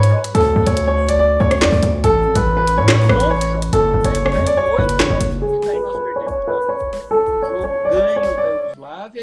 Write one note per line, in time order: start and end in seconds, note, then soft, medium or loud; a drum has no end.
0.00 0.12 G#2 loud
0.00 0.12 C#5 medium
0.00 closed hi-hat medium
0.24 closed hi-hat medium
0.35 0.55 D2 loud
0.35 0.64 A4 loud
0.35 closed hi-hat medium
0.56 0.66 D2 loud
0.66 1.37 D2 loud
0.66 0.86 C#5 medium
0.66 closed hi-hat medium
0.77 closed hi-hat medium
0.87 1.07 C#5 medium
1.09 1.18 D5 medium
1.09 closed hi-hat medium
1.19 1.39 D5 medium
1.40 1.63 D2 loud
1.40 1.60 C#5 medium
1.51 cross-stick loud
1.51 closed hi-hat medium
1.61 1.72 F#2 loud
1.61 1.81 D5 medium
1.61 snare loud
1.61 clap loud
1.61 closed hi-hat medium
1.72 1.82 D2 loud
1.83 2.03 D2 loud
1.83 closed hi-hat medium
2.04 2.26 A1 loud
2.04 2.34 A4 loud
2.04 closed hi-hat medium
2.25 2.35 G#1 loud
2.35 2.79 A1 loud
2.35 2.55 B4 medium
2.35 closed hi-hat medium
2.57 2.76 B4 medium
2.67 closed hi-hat medium
2.78 3.08 A2 loud
2.78 2.87 C#5 medium
2.88 3.08 C#5 medium
2.88 snare loud
2.88 clap loud
2.88 closed hi-hat medium
3.09 3.70 A1 loud
3.09 3.29 B4 medium
3.09 cross-stick loud
3.20 closed hi-hat medium
3.30 3.50 C#5 medium
3.41 closed hi-hat medium
3.62 closed hi-hat medium
3.73 3.93 F#1 loud
3.73 4.03 A4 loud
3.73 closed hi-hat medium
3.94 4.04 F#1 loud
4.04 4.38 F#1 loud
4.04 4.24 C#5 medium
4.04 closed hi-hat medium
4.15 closed hi-hat medium
4.25 4.45 C#5 medium
4.25 cross-stick medium
4.36 4.46 F#2 loud
4.47 4.56 D5 medium
4.47 closed hi-hat medium
4.57 4.77 C#5 medium
4.78 5.01 F#1 loud
4.78 4.98 B4 medium
4.89 closed hi-hat medium
4.99 5.10 A1 loud
4.99 5.19 C#5 medium
4.99 snare loud
4.99 clap loud
4.99 closed hi-hat soft
5.10 5.20 F#1 loud
5.21 5.41 F#1 loud
5.21 closed hi-hat medium
5.42 5.72 G#4 loud
5.73 5.93 B4 medium
5.95 6.14 B4 medium
6.16 6.25 C#5 medium
6.26 6.46 C#5 medium
6.48 6.67 B4 medium
6.69 6.88 C#5 medium
7.11 7.41 A4 loud
7.42 7.62 C#5 medium
7.64 7.83 C#5 medium
7.85 7.94 D5 medium
7.95 8.15 D5 medium
8.16 8.36 C#5 medium
8.38 8.57 D5 medium